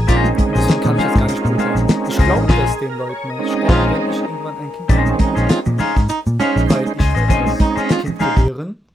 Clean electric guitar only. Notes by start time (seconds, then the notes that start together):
0.07 C#4 G#4 C5 D#5
0.37 muted clean electric guitar stroke
0.53 C#4 G#4 C5 D#5
0.85 muted clean electric guitar stroke
0.98 C#4 G#4 C5 F5
1.16 muted clean electric guitar stroke
1.29 muted clean electric guitar stroke
1.58 C#4 G#4 C5 F5
1.76 muted clean electric guitar stroke
1.89 muted clean electric guitar stroke
2.06 muted clean electric guitar stroke
2.19 C#4 G#4 C5 D#5
2.35 muted clean electric guitar stroke
2.48 C#4 G#4 C5 D#5
3.68 C#4 G#4 C5 F5
4.88 C#4 G#4 C5 D#5
5.19 muted clean electric guitar stroke
5.35 C#4 G#4 C5 D#5
5.66 muted clean electric guitar stroke
5.78 C#4 G#4 C5 F5
5.96 muted clean electric guitar stroke
6.09 muted clean electric guitar stroke
6.40 C#4 G#4 C5 F5
6.56 muted clean electric guitar stroke
6.69 muted clean electric guitar stroke
6.85 muted clean electric guitar stroke
6.98 C#4 G#4 C5 D#5
7.15 C#4 G#4 C5 D#5
7.28 C#4 G#4 C5 D#5
7.59 muted clean electric guitar stroke
7.75 C#4 G#4 C5 D#5
8.06 muted clean electric guitar stroke
8.19 C#4 G#4 C5 F5
8.36 muted clean electric guitar stroke